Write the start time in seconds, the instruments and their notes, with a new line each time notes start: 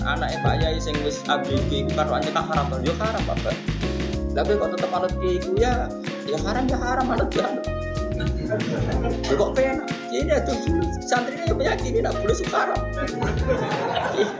Already playing: analog synth pad C#3 G#3 C5 F5, tine electric piano G#3 C4 C#4 F4 C5
0.00 fingered electric bass A#1
0.16 maracas
0.29 closed hi-hat, maracas
0.35 soft synth lead G#5
0.46 kick, maracas
0.61 fingered electric bass G#1, kick, closed hi-hat
0.66 soft synth lead C5
0.80 maracas
0.94 finger snap, snare, closed hi-hat, maracas
1.10 snare, maracas
1.25 tine electric piano G#3 C4 C#4 F4 C5, soft synth lead C#5, closed hi-hat
1.44 snare, maracas
1.53 analog synth pad C#4, soft synth lead D5, closed hi-hat
1.58 fingered electric bass D#2, analog synth pad D#3 F#3 G#4, tine electric piano G#3 D#4 F4 F#4 C#5, soft synth lead D#5, kick, snare, maracas
1.74 maracas
1.89 snare, closed hi-hat, maracas
2.07 maracas
2.22 finger snap, snare, closed hi-hat, maracas
2.39 muted fingered electric bass stroke, maracas
2.53 fingered electric bass D#2, snare, closed hi-hat, maracas
2.73 maracas
2.86 snare, closed hi-hat, maracas
3.04 snare, maracas
3.17 fingered electric bass A#1, snare, closed hi-hat, maracas
3.37 snare, maracas
3.50 finger snap, snare, closed hi-hat, maracas
3.66 fingered electric bass G#1, snare, maracas
3.81 fingered electric bass C2, tine electric piano G#3 D#4 F4 F#4 C#5, snare, open hi-hat, maracas
4.00 snare, maracas
4.13 fingered electric bass C#2, tine electric piano G#3 C#4 D#4 F4 C#5, kick, closed hi-hat, maracas
4.29 maracas
4.45 soft synth lead C#5, snare, closed hi-hat, maracas
4.63 muted fingered electric bass stroke, maracas
4.78 finger snap, snare, closed hi-hat, maracas
4.80 finger snap
4.93 maracas
5.09 fingered electric bass C2, closed hi-hat
5.28 maracas
5.40 tine electric piano G#3 C#4 D#4 F4 C5, soft synth lead F5, closed hi-hat, maracas
5.57 fingered electric bass G#1, kick, maracas
5.72 kick, closed hi-hat
5.87 soft synth lead D#5, maracas
6.04 finger snap, snare, closed hi-hat, maracas
6.07 soft synth lead C#5, finger snap
6.20 maracas
6.26 snare
6.37 fingered electric bass F#1, tine electric piano G#3 C#4 D#4 F4 A#4, closed hi-hat, maracas
6.54 snare, maracas
6.68 fingered electric bass F1, tine electric piano A3 D#4 F4 F#4 C5, kick, closed hi-hat, maracas
6.84 maracas
6.99 snare, closed hi-hat, maracas
7.16 kick, maracas
7.32 soft synth lead D#5, finger snap, snare, closed hi-hat, maracas
7.36 finger snap
7.46 maracas
7.64 fingered electric bass F1, soft synth lead D#5, closed hi-hat
7.81 maracas
7.95 tine electric piano G#3 D#4 F4 F#4, kick, closed hi-hat, maracas
7.99 tine electric piano A3 D#5
8.12 fingered electric bass C2, kick, maracas
8.27 kick, closed hi-hat
8.46 maracas
8.60 finger snap, snare, closed hi-hat, maracas
8.62 finger snap
8.76 fingered electric bass A1, snare, maracas
8.92 fingered electric bass A#1, tine electric piano A#3 C#4 F4 G#4 C5, kick, closed hi-hat, maracas
9.10 snare, maracas
9.24 closed hi-hat, maracas
9.40 maracas
9.56 soft synth lead F5, snare, closed hi-hat, maracas
9.73 muted fingered electric bass stroke, maracas
9.88 finger snap, snare, closed hi-hat, maracas
9.91 finger snap
10.03 maracas
10.20 fingered electric bass C#2, closed hi-hat
10.37 maracas
10.51 tine electric piano A#3 C#4 F4 G#4 C#5, soft synth lead G#5, muted fingered electric bass stroke, closed hi-hat, maracas
10.67 fingered electric bass F2, kick, maracas
10.82 kick, closed hi-hat
10.96 soft synth lead F#5
11.01 maracas
11.10 soft synth lead F#5
11.15 finger snap, snare, closed hi-hat, maracas
11.17 soft synth lead F5, finger snap
11.31 maracas
11.35 snare
11.47 fingered electric bass G#1, tine electric piano A#3 F4 F#4 G#4 C5, kick, closed hi-hat, maracas
11.66 snare, maracas
11.79 fingered electric bass G#1, closed hi-hat, maracas
11.95 maracas
12.10 snare, closed hi-hat, maracas
12.14 soft synth lead D#5
12.28 muted fingered electric bass stroke, kick, maracas
12.44 finger snap, snare, closed hi-hat, maracas
12.47 finger snap
12.58 maracas
12.75 fingered electric bass G#1, closed hi-hat
12.93 maracas
13.07 tine electric piano A#3 D#4 F#4 G#4 A4, soft synth lead F#5, muted fingered electric bass stroke, closed hi-hat, maracas
13.16 tine electric piano A#4
13.23 fingered electric bass D#2, kick, snare, maracas
13.37 kick, closed hi-hat
13.42 soft synth lead C5
13.57 maracas
13.67 soft synth lead C5, closed hi-hat
13.72 soft synth lead C#5, finger snap, snare, maracas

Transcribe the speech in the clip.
Anak Pak Yai sing wis ABG iku kado cekak haram to. Yo haram, Bapak. Lah kok tetep anut kiai iku ya ya haram ya haram anut ya anut. Ya kok pena. Kiai ini adul dulu. Santri ini meyakini nak boleh suka haram.